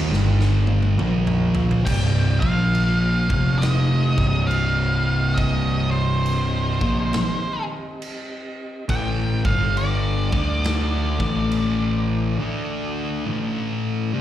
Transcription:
Already playing: D#3 A#3 D#4 F4 C5
0.10 G1 G2 D3 G3 D4 A4, snare
0.41 snare
0.67 high tom
0.83 high tom
0.98 A#1 A#2 F3 A#3 F4 C5, mid tom
1.27 mid tom
1.55 floor tom
1.71 floor tom
1.85 C1 C2 G2 C3 C4 G4 D5 G5, kick, crash
2.40 A#1 A#2 F3 A#3 F4 C5 F5, kick
2.75 crash
3.30 F1 F2 C3 F3 C4 G4, kick
3.59 D#5, crash
3.63 snare
4.17 C1 C2 G2 C3 D#5, kick
4.47 F5, crash
5.34 D#5, kick, crash
5.91 C5 D#5
6.26 crash
6.81 A#1 A#2 F3 A#3, kick
7.13 snare, crash
8.02 crash
8.89 A1 A2 E3 A3 E4 A4 G5, kick, crash
9.44 G1 G2 D3 G3 D4 F5, kick
9.77 D5, crash
10.32 D2 D3 A3 D4 D5, kick
10.64 snare, crash
11.20 A1 A2 E3 A3 E4, kick
11.52 crash
12.38 D3 A3 D4 A4 D5
13.26 A2 E3 A3 E4
14.13 C3 G3 C4 G4 D5

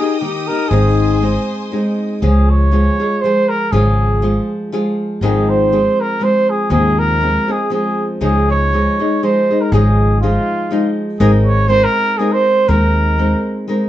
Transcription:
Already playing: A#4 G5 D#6
0.00 A#3 D#4 G4 G#4
0.20 D#3 A#3 D#4 G4
0.47 A#3 D#4 G4 A#4
0.69 G#1 G#2 D#3 G#3 C4 D#4 G#4 C5 G#5
1.22 G#3 C4 D#4 G#4
1.72 G#3 C4 D#4 G#4
2.22 C#2 C#3 F3 G#3 F4 G#4
2.50 C#5
2.72 F3 G#3 F4 G#4
3.00 G#3 F4 G#4
3.21 F3 G#3 F4 C5
3.25 G#4
3.48 A#4
3.72 G#1 C#3 F3 G#3 F4 G#4
4.22 F3 G#3 F4 G#4
4.72 F3 G#3 F4 G#4
5.21 G#1 G#2 D#3 F3 G#3 C4 G#4
5.49 C5
5.72 F3 G#3 C4 G#4
6.01 A#4
6.20 F3 G#3 C4 G#4 C5
6.50 G#4
6.70 D#2 G#2 D#3 F3 G#3 C4 G#4
6.99 A#4
7.21 F3 G#3 C4 G#4
7.48 F3 G#3 C4 G#4
7.70 F3 G#3 C4 G#4
8.21 C#2 C#3 F3 G#3 D#4 G#4
8.50 C#5
8.73 F3 G#3 D#4 G#4
8.99 G#3 D#4 G#4
9.23 F3 G#3 D#4 G#4 C5
9.51 G#3 D#4 G#4
9.61 A#4
9.72 G#1 C#3 F3 G#3 D#4 G#4
10.21 F3 G#3 D#4 F4 G#4
10.71 F3 G#3 D#4 G#4
11.19 G#1 G#3 C4 D#4 G#4 A#4
11.45 C#5
11.68 G#3 C4 D#4 A#4 C5
11.84 A#4
12.18 G#3 C4 D#4 G#4 A#4
12.32 C5
12.68 D#2 G#3 C4 D#4 A#4
13.18 G#3 C4 D#4 A#4
13.68 G#3 C4 D#4 A#4

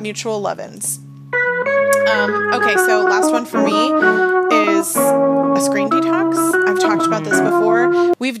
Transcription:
Already playing: C#2
0.54 E2
0.69 C2
0.84 C#2
1.33 B4
1.47 F2
1.63 G#2 C#5
1.78 G#2
2.14 B4
2.28 G#4
2.61 G#4
2.73 B1 F#4
3.07 F#4
3.23 D#4
3.53 F#3 A3 C#4 D#4
3.66 F#1 D4
3.72 D#4
4.00 F#3 A3 D#4 F#4
4.16 E1
4.51 D#4
4.62 F#1
4.67 E4
4.95 E3 A#3 C#4
5.43 C#4
5.57 C#2
5.91 E4
6.37 E4
6.51 A#1 F#4
6.84 E4
6.99 E4
7.31 D#3 G3 C#4 E4 F#4
7.46 D#2 F4
7.94 A#1

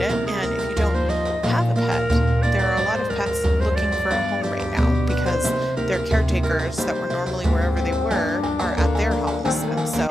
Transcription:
Already playing: A#4
0.09 C3 G3 A#3 D#4, pandeiro, maracas, surdo
0.27 G#4, pandeiro, maracas
0.42 G3 A#3 D#4 A#4, pandeiro, maracas, surdo
0.59 pandeiro, maracas, surdo
0.76 G2 F3, pandeiro, maracas, surdo
0.93 G3 A#3 D#4 C5, pandeiro, maracas
1.09 D#5, pandeiro, maracas
1.25 pandeiro, maracas
1.43 A#2 F3 A#3 D#4, pandeiro, maracas, surdo
1.60 pandeiro, maracas
1.76 A#2 A#4, pandeiro, maracas
1.92 pandeiro, maracas, surdo
2.10 F2 A#2 F3 A#3 D#4, pandeiro, maracas, surdo
2.28 pandeiro, maracas
2.42 F3 A#3 D#4 D5, pandeiro, maracas, surdo
2.59 pandeiro, maracas, surdo
2.77 G#2 F3 G#3 C4, pandeiro, maracas, surdo
2.95 C5, pandeiro, maracas
3.09 F3 G#3 C4 A#4, pandeiro, maracas, surdo
3.26 pandeiro, maracas, surdo
3.44 F#2 G#2, pandeiro, maracas, surdo
3.60 F3 G#3 C4 C5, pandeiro, maracas
3.76 D5, pandeiro, maracas
3.92 pandeiro, maracas
4.10 G2 F3 B3 D4, pandeiro, maracas, surdo
4.28 pandeiro, maracas
4.42 G2 G4, pandeiro, maracas
4.60 pandeiro, maracas, surdo
4.77 B2 D3 F3 B3 D4, pandeiro, maracas, surdo
4.95 pandeiro, maracas
5.09 F3 B3 D4 B4, pandeiro, maracas
5.26 C5, pandeiro, maracas, surdo
5.44 C3 A#3 D#4 G4, pandeiro, maracas, surdo
5.62 pandeiro, maracas
5.76 A#3 D#4 G4 A#4, pandeiro, maracas, surdo
5.93 pandeiro, maracas, surdo
6.11 G2 C3, pandeiro, maracas, surdo
6.28 A#3 D#4 G4, pandeiro, maracas
6.43 A#4, pandeiro, maracas
6.59 pandeiro, maracas
6.77 C3 G3 A#3 D#4 G4 C5, pandeiro, maracas, surdo
6.95 pandeiro, maracas
7.10 C3, pandeiro
7.26 pandeiro, maracas, surdo
7.44 G#2 A#3 C4 D#4 G4, pandeiro, maracas, surdo
7.61 pandeiro, maracas
7.77 A#3 D#4 G4, pandeiro, surdo
7.92 pandeiro, maracas, surdo
8.11 G2 F3 A#3 D4, pandeiro, tamborim, maracas, surdo
8.29 pandeiro, maracas
8.44 pandeiro, tamborim, surdo
8.59 F3 A#3 D4, pandeiro, maracas, surdo
8.77 D3 A#3, pandeiro, maracas, surdo
8.95 pandeiro, tamborim, maracas
9.11 F3 A#3 D4, pandeiro, maracas
9.27 pandeiro, tamborim, maracas
9.44 D#3 G3 A#3 C4 D4, pandeiro, tamborim, maracas, surdo
9.62 A#3, pandeiro, maracas
9.77 pandeiro, tamborim, maracas
9.93 D#3 G3 A#3 D4, pandeiro, maracas, surdo

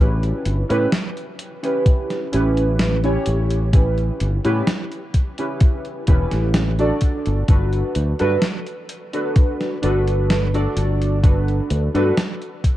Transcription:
Already playing: C#4
0.00 A1 E4 G4 B4
0.23 closed hi-hat
0.46 G1, closed hi-hat
0.69 A2 C#4 E4 G4 B4, closed hi-hat
0.92 snare, closed hi-hat
1.17 closed hi-hat
1.39 closed hi-hat
1.63 C#4 E4 G4 B4, closed hi-hat
1.86 kick, closed hi-hat
2.10 snare, closed hi-hat
2.32 A1 C#4 E4 G4 B4, closed hi-hat
2.57 closed hi-hat
2.79 snare, closed hi-hat
3.04 C#4 E4 G4 C#5, closed hi-hat
3.26 A1, closed hi-hat
3.50 closed hi-hat
3.73 C#4 E4 G4 B4, kick, closed hi-hat
3.98 closed hi-hat
4.20 G1, closed hi-hat
4.44 A2 C#4 E4 G4 B4, closed hi-hat
4.67 snare, closed hi-hat
4.92 closed hi-hat
5.14 kick, closed hi-hat
5.38 C#4 E4 G4 B4, closed hi-hat
5.61 kick, closed hi-hat
5.85 closed hi-hat
6.07 E1 C#4 E4 G4 B4, kick, closed hi-hat
6.31 A1, snare, closed hi-hat
6.54 snare, closed hi-hat
6.79 D4 F#4 A4 D5, closed hi-hat
7.01 kick, closed hi-hat
7.26 G1, closed hi-hat
7.48 G1 D4 F#4 A4 B4, kick, closed hi-hat
7.73 closed hi-hat
7.95 D2, closed hi-hat
8.19 G2 D4 F#4 A4 B4, closed hi-hat
8.42 snare, closed hi-hat
8.67 closed hi-hat
8.89 closed hi-hat
9.13 D4 F#4 A4 B4, closed hi-hat
9.36 kick, closed hi-hat
9.61 snare, closed hi-hat
9.82 G1 D4 F#4 A4 B4, closed hi-hat
10.08 closed hi-hat
10.30 snare, closed hi-hat
10.54 D4 F#4 A4 D5, closed hi-hat
10.77 G1, closed hi-hat
11.02 closed hi-hat
11.23 D4 F#4 A4 B4, kick, closed hi-hat
11.48 closed hi-hat
11.70 D2, closed hi-hat
11.94 G2 D4 F#4 A4 B4, closed hi-hat
12.17 snare, closed hi-hat
12.42 closed hi-hat
12.64 kick, closed hi-hat

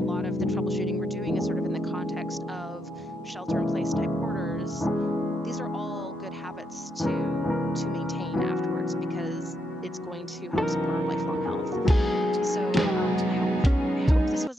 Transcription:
Already playing: F#3 G#3
0.00 B3 D#4 B4
0.40 F#3 G#3 B3
0.44 D#4 G#4
1.27 E3 G#3 A#3
1.31 C#4 G4
1.39 G#4
3.48 E3 G#3 A#3
3.52 C#4 E4
3.92 E3 G#3 A#3
3.96 C#4 E4
4.81 E3 G#3 B3
4.85 C#4 G#4
7.00 E3 G#3 B3
7.04 C#4 A#4
7.44 E3 G#3 B3
7.48 C#4 A#4
8.34 E3 F#3 B3
8.38 C#4 F#4
10.53 E3 F#3 B3
10.57 C#4 D#4 A#4
11.28 D#4 B4
11.45 B3 G#4
11.72 A#3 F#4
11.85 F#3 G#3 B3 D#4 G#4, kick, closed hi-hat, crash
11.89 D#4 G#4
12.33 shaker
12.74 F#3 G#3 B3, snare, closed hi-hat
12.79 D#4 F#4 B4
13.18 shaker
13.64 C#4, kick, closed hi-hat
14.08 D#4, kick, shaker

